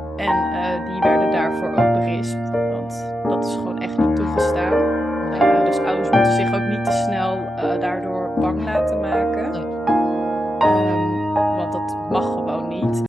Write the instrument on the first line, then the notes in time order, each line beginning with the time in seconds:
grand piano
Already playing: D#2
0.27 G5 A#5
1.02 A#3 D#4 G4 D#5 G5
1.78 A#2 D5 F5
2.54 A#4 D5
3.25 A#3 D4 G#4
3.98 D#2
4.36 G#4 C5
4.71 A#4 D5
5.41 D4 D#4 G4 D5 F5
6.13 A#2 D5 G5
6.87 D5 F5
7.62 D4 F4 A#4
8.37 D#2
8.75 C5 D#5
9.12 A#4 F5
9.87 A#3 D#4 F4 F5 G#5
10.61 G#2 D#5 A#5
11.36 D#5 G#5
12.11 A#3 C4 G#4
12.82 A#2